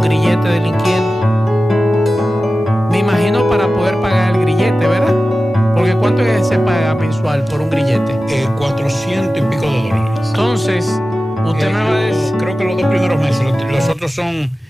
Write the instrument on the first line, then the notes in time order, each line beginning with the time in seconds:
steel-string acoustic guitar
Already playing: A2 A4
0.01 F#4
0.25 A3 D4
0.50 A4
0.73 A2 E4
0.85 F#4
0.98 A4
1.21 A2
1.47 G#4
1.70 G#3 E4
1.93 A4
2.06 B4
2.18 A2 G#4
2.43 D5
2.66 A2
2.91 G#4
3.13 G#3 E4
3.39 B4
3.62 A2 G#4
3.86 D5
4.10 A2
4.34 F#4
4.59 B3 D4
4.83 C#5
5.07 A2 F#4
5.31 C#5
5.54 A2
5.78 F#4
6.03 B3 D4
6.28 C#5
6.50 A2 F#4
6.75 C#5
6.98 A2
7.24 C#4
7.49 E4
7.72 C#4
7.95 A3
8.21 E4
8.43 A2
8.69 C#4
8.92 E4
9.16 C#4
9.41 A3
9.66 E4
9.90 A2
10.16 D4
10.39 F#4
10.64 D4
10.87 A3
11.12 F#4
11.36 A2
11.61 D4
11.87 F#4
12.10 D4
12.33 A3
12.59 F#4
12.82 A2 C#4
13.29 A3
13.54 E4
13.77 E3 C#4